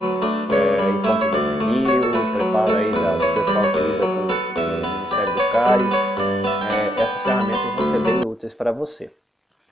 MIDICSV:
0, 0, Header, 1, 2, 480
1, 0, Start_track
1, 0, Tempo, 554017
1, 1148, Time_signature, 6, 3, 24, 8
1, 1620, Tempo, 535236
1, 7326, End_track
2, 0, Start_track
2, 0, Title_t, "Harpsichord"
2, 0, Program_c, 0, 6
2, 0, Note_on_c, 0, 54, 46
2, 0, Note_on_c, 0, 71, 72
2, 189, Note_on_c, 0, 57, 44
2, 193, Note_on_c, 0, 62, 45
2, 199, Note_off_c, 0, 54, 0
2, 361, Note_off_c, 0, 57, 0
2, 363, Note_off_c, 0, 62, 0
2, 434, Note_on_c, 0, 37, 69
2, 437, Note_off_c, 0, 71, 0
2, 454, Note_on_c, 0, 73, 76
2, 664, Note_off_c, 0, 37, 0
2, 683, Note_on_c, 0, 55, 50
2, 900, Note_on_c, 0, 57, 42
2, 905, Note_on_c, 0, 64, 49
2, 919, Note_on_c, 0, 76, 83
2, 924, Note_off_c, 0, 73, 0
2, 929, Note_off_c, 0, 55, 0
2, 1034, Note_off_c, 0, 76, 0
2, 1051, Note_on_c, 0, 73, 70
2, 1075, Note_off_c, 0, 57, 0
2, 1078, Note_off_c, 0, 64, 0
2, 1150, Note_on_c, 0, 38, 49
2, 1159, Note_off_c, 0, 73, 0
2, 1165, Note_on_c, 0, 74, 72
2, 1379, Note_off_c, 0, 38, 0
2, 1390, Note_on_c, 0, 57, 48
2, 1560, Note_off_c, 0, 74, 0
2, 1605, Note_on_c, 0, 66, 51
2, 1633, Note_on_c, 0, 73, 76
2, 1635, Note_off_c, 0, 57, 0
2, 1748, Note_off_c, 0, 73, 0
2, 1762, Note_on_c, 0, 69, 75
2, 1854, Note_on_c, 0, 57, 57
2, 1866, Note_off_c, 0, 66, 0
2, 1872, Note_off_c, 0, 69, 0
2, 1872, Note_on_c, 0, 71, 84
2, 2095, Note_on_c, 0, 54, 49
2, 2109, Note_off_c, 0, 57, 0
2, 2336, Note_on_c, 0, 57, 51
2, 2347, Note_off_c, 0, 71, 0
2, 2351, Note_off_c, 0, 54, 0
2, 2358, Note_on_c, 0, 69, 82
2, 2573, Note_on_c, 0, 40, 61
2, 2581, Note_off_c, 0, 57, 0
2, 2593, Note_off_c, 0, 69, 0
2, 2598, Note_on_c, 0, 71, 78
2, 2813, Note_off_c, 0, 40, 0
2, 2814, Note_on_c, 0, 52, 52
2, 2832, Note_off_c, 0, 71, 0
2, 2833, Note_on_c, 0, 73, 83
2, 2949, Note_off_c, 0, 73, 0
2, 2959, Note_on_c, 0, 71, 76
2, 3057, Note_on_c, 0, 55, 44
2, 3059, Note_on_c, 0, 67, 45
2, 3071, Note_off_c, 0, 52, 0
2, 3072, Note_off_c, 0, 71, 0
2, 3073, Note_on_c, 0, 74, 84
2, 3190, Note_off_c, 0, 74, 0
2, 3203, Note_on_c, 0, 73, 71
2, 3234, Note_off_c, 0, 55, 0
2, 3235, Note_off_c, 0, 67, 0
2, 3299, Note_on_c, 0, 39, 66
2, 3316, Note_off_c, 0, 73, 0
2, 3321, Note_on_c, 0, 75, 87
2, 3539, Note_off_c, 0, 39, 0
2, 3549, Note_on_c, 0, 54, 52
2, 3728, Note_off_c, 0, 75, 0
2, 3792, Note_on_c, 0, 59, 49
2, 3796, Note_on_c, 0, 69, 47
2, 3804, Note_off_c, 0, 54, 0
2, 3814, Note_on_c, 0, 78, 88
2, 3965, Note_off_c, 0, 59, 0
2, 3967, Note_off_c, 0, 69, 0
2, 4032, Note_on_c, 0, 40, 56
2, 4043, Note_off_c, 0, 78, 0
2, 4046, Note_on_c, 0, 76, 88
2, 4264, Note_off_c, 0, 40, 0
2, 4280, Note_on_c, 0, 59, 51
2, 4521, Note_off_c, 0, 76, 0
2, 4527, Note_on_c, 0, 67, 54
2, 4530, Note_off_c, 0, 59, 0
2, 4542, Note_on_c, 0, 74, 76
2, 4650, Note_off_c, 0, 74, 0
2, 4670, Note_on_c, 0, 71, 87
2, 4760, Note_on_c, 0, 59, 52
2, 4775, Note_off_c, 0, 71, 0
2, 4777, Note_off_c, 0, 67, 0
2, 4780, Note_on_c, 0, 73, 99
2, 4891, Note_off_c, 0, 73, 0
2, 4914, Note_on_c, 0, 71, 82
2, 5013, Note_off_c, 0, 59, 0
2, 5015, Note_on_c, 0, 55, 60
2, 5018, Note_off_c, 0, 71, 0
2, 5040, Note_on_c, 0, 69, 88
2, 5140, Note_off_c, 0, 69, 0
2, 5142, Note_on_c, 0, 71, 78
2, 5245, Note_on_c, 0, 59, 56
2, 5249, Note_off_c, 0, 71, 0
2, 5258, Note_off_c, 0, 55, 0
2, 5266, Note_on_c, 0, 73, 86
2, 5455, Note_off_c, 0, 73, 0
2, 5477, Note_on_c, 0, 43, 61
2, 5478, Note_off_c, 0, 59, 0
2, 5500, Note_on_c, 0, 74, 72
2, 5690, Note_off_c, 0, 74, 0
2, 5705, Note_off_c, 0, 43, 0
2, 5720, Note_on_c, 0, 59, 54
2, 5744, Note_on_c, 0, 76, 87
2, 5846, Note_off_c, 0, 76, 0
2, 5873, Note_on_c, 0, 79, 84
2, 5951, Note_on_c, 0, 62, 51
2, 5966, Note_off_c, 0, 59, 0
2, 5971, Note_off_c, 0, 79, 0
2, 5976, Note_on_c, 0, 78, 97
2, 6198, Note_on_c, 0, 59, 59
2, 6202, Note_off_c, 0, 62, 0
2, 6202, Note_off_c, 0, 78, 0
2, 6222, Note_on_c, 0, 79, 105
2, 6444, Note_off_c, 0, 59, 0
2, 6444, Note_off_c, 0, 79, 0
2, 6446, Note_on_c, 0, 55, 57
2, 6467, Note_on_c, 0, 81, 94
2, 6566, Note_off_c, 0, 81, 0
2, 6589, Note_on_c, 0, 83, 86
2, 6687, Note_off_c, 0, 55, 0
2, 6687, Note_off_c, 0, 83, 0
2, 6692, Note_on_c, 0, 59, 53
2, 6714, Note_on_c, 0, 84, 94
2, 6917, Note_off_c, 0, 59, 0
2, 6922, Note_on_c, 0, 38, 59
2, 6928, Note_off_c, 0, 84, 0
2, 6943, Note_on_c, 0, 83, 81
2, 7144, Note_off_c, 0, 38, 0
2, 7161, Note_on_c, 0, 54, 46
2, 7162, Note_off_c, 0, 83, 0
2, 7183, Note_on_c, 0, 81, 83
2, 7282, Note_off_c, 0, 81, 0
2, 7326, Note_off_c, 0, 54, 0
2, 7326, End_track
0, 0, End_of_file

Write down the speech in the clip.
é, infanto-juvenil, preparo aí da, do pessoal que lida com, com o ministério do CARES. É, essas ferramentas vão ser bem úteis para você.